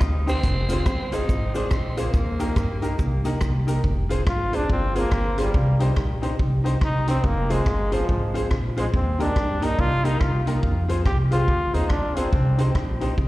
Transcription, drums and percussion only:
0.00 kick, cross-stick, cabasa
0.27 open hi-hat, cabasa
0.43 kick, hi-hat pedal, cabasa
0.69 closed hi-hat, cabasa
0.86 kick, cross-stick, cabasa
1.12 closed hi-hat, cabasa
1.29 kick, cabasa
1.55 closed hi-hat, cabasa
1.71 kick, cross-stick, cabasa
1.97 closed hi-hat, cabasa
2.14 kick, cabasa
2.40 closed hi-hat, cabasa
2.56 kick, cross-stick, cabasa
2.82 closed hi-hat, cabasa
2.99 kick, cabasa
3.25 closed hi-hat, cabasa
3.41 kick, cross-stick, cabasa
3.68 closed hi-hat, cabasa
3.84 kick
4.10 closed hi-hat
4.27 kick, cross-stick
4.53 closed hi-hat
4.70 kick
4.95 closed hi-hat
5.11 kick, cross-stick
5.38 cross-stick, closed hi-hat
5.54 kick
5.80 closed hi-hat
5.96 kick, cross-stick
6.23 closed hi-hat
6.39 kick
6.66 closed hi-hat
6.81 kick, cross-stick
7.08 cross-stick, closed hi-hat
7.24 kick
7.50 closed hi-hat
7.66 kick, cross-stick
7.92 closed hi-hat
8.09 kick
8.35 closed hi-hat
8.51 kick, cross-stick
8.77 closed hi-hat
8.94 kick
9.20 closed hi-hat
9.36 kick, cross-stick
9.62 closed hi-hat
9.79 kick
10.05 closed hi-hat
10.21 kick, cross-stick
10.47 closed hi-hat
10.63 kick
10.89 closed hi-hat
11.06 kick, cross-stick
11.32 closed hi-hat
11.48 kick
11.74 closed hi-hat
11.90 kick, cross-stick
12.16 closed hi-hat
12.33 kick
12.58 closed hi-hat
12.75 kick, cross-stick
13.01 closed hi-hat
13.18 kick

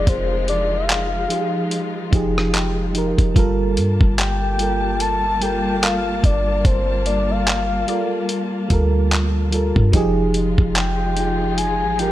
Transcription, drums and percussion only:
0.07 kick, closed hi-hat
0.48 closed hi-hat
0.89 clap, closed hi-hat
1.30 closed hi-hat
1.71 closed hi-hat
2.13 kick, closed hi-hat
2.38 cross-stick
2.54 clap, closed hi-hat
2.95 closed hi-hat
3.18 kick, closed hi-hat
3.36 kick, closed hi-hat
3.77 closed hi-hat
4.01 kick
4.18 clap, closed hi-hat
4.59 closed hi-hat
5.00 closed hi-hat
5.42 closed hi-hat
5.83 clap, closed hi-hat
6.24 kick, closed hi-hat
6.65 kick, closed hi-hat
7.06 closed hi-hat
7.47 clap, closed hi-hat
7.88 closed hi-hat
8.29 closed hi-hat
8.70 kick, closed hi-hat
9.11 clap, closed hi-hat
9.52 closed hi-hat
9.76 kick
9.93 kick, closed hi-hat
10.34 closed hi-hat
10.58 kick
10.75 clap, closed hi-hat
11.17 closed hi-hat
11.58 closed hi-hat
11.99 closed hi-hat

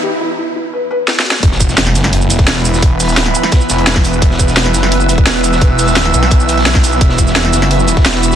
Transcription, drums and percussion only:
1.08 snare
1.20 snare
1.31 snare
1.43 kick, closed hi-hat
1.52 snare
1.60 kick, closed hi-hat, shaker
1.69 snare, shaker
1.78 snare, closed hi-hat
1.87 snare
1.95 snare, closed hi-hat, shaker
2.04 snare, closed hi-hat
2.13 closed hi-hat
2.22 shaker
2.30 closed hi-hat, shaker
2.39 kick, snare, closed hi-hat
2.47 snare, closed hi-hat
2.56 snare
2.65 closed hi-hat, open hi-hat, shaker
2.74 snare, shaker
2.82 kick, closed hi-hat
3.00 closed hi-hat, open hi-hat, shaker
3.09 shaker
3.17 snare, closed hi-hat
3.26 snare
3.35 closed hi-hat, shaker
3.43 snare, closed hi-hat
3.52 kick, snare, closed hi-hat
3.61 shaker
3.70 snare, closed hi-hat, shaker
3.78 closed hi-hat
3.87 snare, closed hi-hat
3.96 kick, snare, closed hi-hat
4.05 closed hi-hat, open hi-hat, shaker
4.13 shaker
4.22 kick, closed hi-hat
4.31 snare
4.39 kick, closed hi-hat, shaker
4.48 snare, shaker
4.57 snare, closed hi-hat
4.66 snare
4.74 snare, closed hi-hat, shaker
4.83 snare, closed hi-hat
4.92 closed hi-hat
5.01 shaker
5.09 closed hi-hat, shaker
5.18 kick, closed hi-hat
5.26 snare, closed hi-hat
5.36 closed hi-hat
5.44 closed hi-hat, open hi-hat, shaker
5.52 snare, shaker
5.61 kick, closed hi-hat
5.79 closed hi-hat, open hi-hat, shaker
5.88 shaker
5.95 snare, closed hi-hat
6.05 snare
6.14 closed hi-hat, shaker
6.23 snare, closed hi-hat
6.31 kick, closed hi-hat
6.40 shaker
6.49 closed hi-hat, shaker
6.58 snare, closed hi-hat
6.66 snare, closed hi-hat
6.75 kick, snare, closed hi-hat
6.84 closed hi-hat, open hi-hat, shaker
6.92 shaker
7.01 kick, closed hi-hat
7.09 snare
7.18 kick, closed hi-hat, shaker
7.27 snare, shaker
7.35 snare, closed hi-hat
7.45 snare
7.53 snare, closed hi-hat, shaker
7.62 snare, closed hi-hat
7.71 closed hi-hat
7.80 shaker
7.88 closed hi-hat, shaker
7.97 kick, snare, closed hi-hat
8.05 snare, closed hi-hat
8.15 snare
8.23 closed hi-hat, open hi-hat, shaker
8.32 snare, shaker

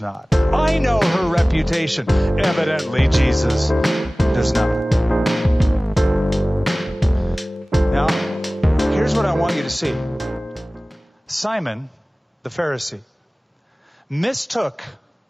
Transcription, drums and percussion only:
0.32 kick, closed hi-hat
0.68 closed hi-hat
1.02 snare, closed hi-hat
1.37 kick, closed hi-hat
1.73 closed hi-hat
2.09 kick, closed hi-hat
2.44 snare, closed hi-hat
2.79 closed hi-hat
2.99 kick
3.14 kick, closed hi-hat
3.50 closed hi-hat
3.84 snare, closed hi-hat
4.20 kick, snare, closed hi-hat
4.55 closed hi-hat
4.92 kick, closed hi-hat
5.26 snare, closed hi-hat
5.45 kick
5.60 kick, closed hi-hat
5.97 kick, closed hi-hat
6.32 closed hi-hat
6.66 snare, closed hi-hat
7.02 kick, closed hi-hat
7.38 closed hi-hat
7.74 kick, closed hi-hat
8.08 snare, closed hi-hat
8.44 closed hi-hat
8.63 kick
8.79 closed hi-hat
9.15 closed hi-hat
9.49 snare, closed hi-hat
9.85 snare, closed hi-hat
10.20 closed hi-hat
10.56 closed hi-hat
10.91 snare, closed hi-hat
11.26 closed hi-hat

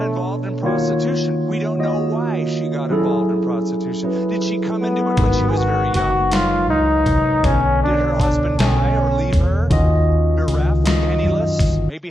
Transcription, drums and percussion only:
5.17 kick, closed hi-hat
5.94 closed hi-hat
6.32 snare, closed hi-hat
7.06 kick, closed hi-hat
7.44 kick, closed hi-hat
8.20 kick, closed hi-hat
8.59 snare, closed hi-hat
9.33 kick, closed hi-hat
9.71 kick, closed hi-hat
10.48 closed hi-hat
10.86 snare, closed hi-hat
11.59 kick, closed hi-hat

